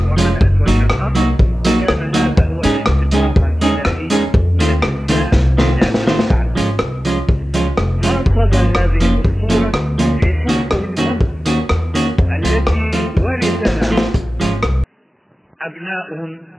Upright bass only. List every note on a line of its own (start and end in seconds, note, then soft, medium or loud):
0.00 0.34 F1 loud
0.41 0.63 F#1 loud
0.68 0.87 G#1 medium
0.92 1.33 C2 medium
1.40 1.82 A#1 loud
1.89 2.31 D2 loud
2.38 2.60 D#2 loud
2.65 2.84 G#2 medium
2.87 3.29 C#2 medium
3.37 3.78 D#2 loud
3.86 4.27 E2 medium
4.34 4.61 F2 loud
4.61 4.80 D#2 medium
4.84 5.25 C#2 medium
5.33 5.74 C2 loud
5.83 6.24 A1 medium
6.30 6.52 A#1 loud
6.57 6.76 G#1 medium
6.80 7.21 C2 medium
7.29 7.70 C#2 medium
7.78 8.19 F1 medium
8.26 8.52 F#1 loud
8.52 8.72 G#1 medium
8.76 9.17 F1 medium
9.25 9.66 F#1 loud
9.73 10.15 D2 loud
10.23 10.44 D#2 loud
10.49 10.73 C#2 medium
10.72 11.21 F2 medium
11.21 11.62 D#2 medium
11.70 12.11 E2 medium
12.19 12.41 F2 loud
12.44 12.64 C#2 medium
12.68 13.09 D#2 medium
13.17 13.58 F2 medium
13.66 14.07 A1 medium
14.15 14.36 A#1 medium
14.40 14.60 G#1 medium
14.64 14.84 C2 medium